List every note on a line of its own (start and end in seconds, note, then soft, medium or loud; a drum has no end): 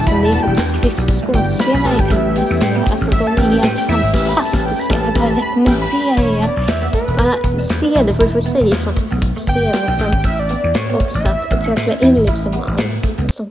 0.00 1.81 E3 medium
0.00 6.13 G3 medium
0.00 1.81 D4 medium
0.00 1.81 F#4 medium
0.07 0.36 E1 loud
0.07 0.54 G3 medium
0.07 0.17 E4 medium
0.07 0.54 E4 medium
0.07 0.55 F#4 medium
0.07 0.55 D5 medium
0.07 0.23 B5 loud
0.07 kick loud
0.07 closed hi-hat loud
0.21 0.44 A5 loud
0.21 muted clean electric guitar stroke soft
0.32 0.42 B3 medium
0.32 closed hi-hat medium
0.42 0.67 G5 medium
0.46 0.55 E1 medium
0.57 0.77 E2 loud
0.57 muted clean electric guitar stroke soft
0.57 snare loud
0.57 clap medium
0.57 closed hi-hat medium
0.83 0.93 A3 medium
0.83 kick medium
0.83 closed hi-hat medium
0.97 1.16 B1 medium
0.97 1.05 B3 medium
0.97 closed hi-hat soft
1.08 muted clean electric guitar stroke soft
1.08 kick loud
1.08 closed hi-hat medium
1.23 1.31 A3 medium
1.33 1.53 G1 loud
1.33 1.70 G3 medium
1.33 1.44 B3 medium
1.33 1.70 E4 medium
1.33 1.70 F#4 medium
1.33 1.71 D5 medium
1.33 1.46 G5 medium
1.33 kick medium
1.33 closed hi-hat medium
1.59 1.87 B5 loud
1.59 snare loud
1.59 clap medium
1.59 closed hi-hat medium
1.74 1.82 B1 loud
1.74 1.82 D4 medium
1.84 1.96 A1 loud
1.84 2.67 A3 medium
1.84 6.13 A3 medium
1.84 2.67 C#4 medium
1.84 6.13 C#4 medium
1.84 2.67 G4 medium
1.84 2.67 B4 loud
1.84 2.02 A5 loud
1.84 muted clean electric guitar stroke soft
1.84 open hi-hat medium
1.99 2.07 G#1 medium
1.99 2.07 C#4 medium
1.99 2.13 G5 loud
1.99 kick loud
1.99 closed hi-hat medium
2.10 2.40 A1 loud
2.10 2.20 C#4 medium
2.10 2.39 E5 loud
2.10 kick loud
2.10 closed hi-hat loud
2.36 2.46 B3 medium
2.36 2.53 G5 medium
2.36 closed hi-hat medium
2.50 2.58 E2 medium
2.50 2.64 E5 medium
2.50 muted clean electric guitar stroke soft
2.61 2.80 A2 medium
2.61 2.87 G5 medium
2.61 muted clean electric guitar stroke soft
2.61 snare loud
2.61 clap medium
2.61 closed hi-hat medium
2.75 2.83 B3 medium
2.87 2.97 A3 medium
2.87 kick medium
2.87 closed hi-hat medium
3.01 3.20 A1 medium
3.12 3.28 E5 medium
3.12 muted clean electric guitar stroke medium
3.12 kick loud
3.12 closed hi-hat medium
3.27 3.40 A5 loud
3.37 3.56 A1 medium
3.37 3.74 A3 medium
3.37 3.48 B3 medium
3.37 3.74 C#4 medium
3.37 3.74 G4 medium
3.37 3.74 B4 medium
3.37 3.77 G5 loud
3.37 kick loud
3.37 closed hi-hat medium
3.52 3.60 C#4 medium
3.63 3.73 A2 loud
3.63 snare loud
3.63 clap medium
3.63 closed hi-hat medium
3.77 3.85 C#4 medium
3.77 3.83 G5 loud
3.88 3.99 E2 loud
3.88 3.98 E4 medium
3.88 4.30 E5 loud
3.88 open hi-hat medium
4.02 4.11 G#1 loud
4.13 4.32 A1 loud
4.13 4.31 A3 loud
4.13 4.31 C#4 loud
4.13 4.31 G4 loud
4.13 4.32 B4 loud
4.13 kick loud
4.13 snare loud
4.13 crash medium
4.29 4.41 B5 loud
4.40 4.67 A5 loud
4.52 4.70 A1 loud
4.52 4.70 A3 loud
4.52 4.70 C#4 loud
4.52 4.70 G4 loud
4.52 4.70 B4 loud
4.52 kick loud
4.52 snare loud
4.65 4.81 G5 medium
4.79 4.92 B5 loud
4.89 5.08 A1 loud
4.89 5.07 A3 loud
4.89 5.07 C#4 loud
4.89 5.08 G4 loud
4.89 5.08 B4 loud
4.89 5.18 A5 loud
4.89 kick loud
4.89 snare loud
5.15 5.33 A1 loud
5.15 5.33 A3 loud
5.15 5.33 C#4 loud
5.15 5.33 G4 loud
5.15 5.33 B4 loud
5.15 5.32 B5 loud
5.15 kick loud
5.15 snare loud
5.30 5.41 A5 medium
5.42 5.53 B5 medium
5.66 5.84 A1 loud
5.66 5.84 A3 loud
5.66 5.84 C#4 loud
5.66 5.84 G4 loud
5.66 5.84 B4 loud
5.66 5.74 G5 medium
5.66 kick loud
5.66 snare loud
5.66 crash medium
5.82 6.15 B5 loud
6.17 6.46 E1 loud
6.17 6.27 D4 medium
6.17 6.41 C#5 loud
6.17 kick loud
6.17 closed hi-hat medium
6.42 6.52 B3 medium
6.42 6.70 D5 medium
6.42 closed hi-hat medium
6.56 6.65 B1 medium
6.56 muted clean electric guitar stroke soft
6.67 6.86 E2 medium
6.67 6.94 E5 loud
6.67 muted clean electric guitar stroke soft
6.67 snare loud
6.67 clap medium
6.67 closed hi-hat medium
6.82 6.90 B3 medium
6.93 7.03 A3 medium
6.93 7.92 B4 loud
6.93 kick medium
6.93 closed hi-hat medium
7.08 7.26 E1 medium
7.08 closed hi-hat soft
7.18 muted clean electric guitar stroke soft
7.18 kick loud
7.18 closed hi-hat medium
7.44 7.63 E1 medium
7.44 7.54 B3 medium
7.44 kick medium
7.44 closed hi-hat medium
7.59 7.66 D4 medium
7.69 7.80 E2 loud
7.69 muted clean electric guitar stroke soft
7.69 snare medium
7.69 clap medium
7.69 closed hi-hat medium
7.84 7.92 D4 medium
7.95 8.06 B1 loud
7.95 8.05 E4 medium
7.95 closed hi-hat medium
8.09 8.18 D#1 medium
8.09 closed hi-hat soft
8.20 8.50 E1 medium
8.20 8.30 E4 medium
8.20 kick loud
8.20 closed hi-hat medium
8.35 muted clean electric guitar stroke soft
8.46 8.56 B3 medium
8.46 closed hi-hat medium
8.60 8.68 E1 medium
8.71 8.90 E2 medium
8.71 muted clean electric guitar stroke soft
8.71 snare loud
8.71 clap medium
8.71 closed hi-hat medium
8.96 9.06 A3 medium
8.96 kick medium
8.96 closed hi-hat medium
9.11 9.30 B1 medium
9.11 9.19 B3 medium
9.22 muted clean electric guitar stroke soft
9.22 kick loud
9.22 closed hi-hat medium
9.36 9.44 A3 medium
9.47 9.66 G1 medium
9.47 9.57 B3 medium
9.47 10.21 G5 loud
9.47 kick medium
9.47 closed hi-hat medium
9.73 snare loud
9.73 clap medium
9.73 closed hi-hat medium
9.87 9.96 B1 medium
9.87 9.95 D4 medium
9.99 10.09 A1 medium
9.99 muted clean electric guitar stroke soft
9.99 closed hi-hat medium
10.13 10.21 G#1 medium
10.13 10.21 C#4 medium
10.13 kick loud
10.24 10.53 A1 loud
10.24 10.34 C#4 medium
10.24 10.41 E5 loud
10.24 kick loud
10.24 closed hi-hat medium
10.39 10.77 D5 loud
10.49 10.60 B3 medium
10.49 closed hi-hat medium
10.64 10.72 E2 medium
10.64 muted clean electric guitar stroke soft
10.74 11.15 C#5 medium
10.74 muted clean electric guitar stroke soft
10.74 snare loud
10.74 clap medium
10.74 closed hi-hat medium
10.89 10.97 B3 medium
11.00 11.10 A3 medium
11.00 kick medium
11.00 closed hi-hat medium
11.14 11.33 A1 medium
11.14 11.98 E5 medium
11.14 closed hi-hat soft
11.25 muted clean electric guitar stroke soft
11.25 kick loud
11.25 closed hi-hat medium
11.51 11.70 A1 medium
11.51 11.61 B3 medium
11.51 kick medium
11.51 closed hi-hat medium
11.65 11.73 C#4 medium
11.76 11.87 A2 loud
11.76 muted clean electric guitar stroke soft
11.76 snare loud
11.76 clap medium
11.76 closed hi-hat medium
11.91 11.99 C#4 medium
12.02 12.12 E2 medium
12.02 12.12 E4 medium
12.02 closed hi-hat medium
12.16 12.24 G#1 medium
12.27 12.57 A1 medium
12.27 12.37 E4 medium
12.27 kick loud
12.27 closed hi-hat medium
12.42 muted clean electric guitar stroke soft
12.52 12.63 B3 medium
12.52 closed hi-hat medium
12.67 12.75 A1 medium
12.78 12.97 A2 medium
12.78 muted clean electric guitar stroke soft
12.78 snare loud
12.78 clap medium
12.78 closed hi-hat medium
13.03 13.14 A3 medium
13.03 kick medium
13.03 closed hi-hat medium
13.18 13.31 C#2 medium
13.18 13.26 B3 medium
13.18 closed hi-hat soft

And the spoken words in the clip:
som det är faktiskt kristna skådespelare till och med som gör, alltså de är helt fantastiska. Jag bara rekommenderar er att bara se det, för det första är det fantastiskt att få se men sen också att trackla in liksom allt som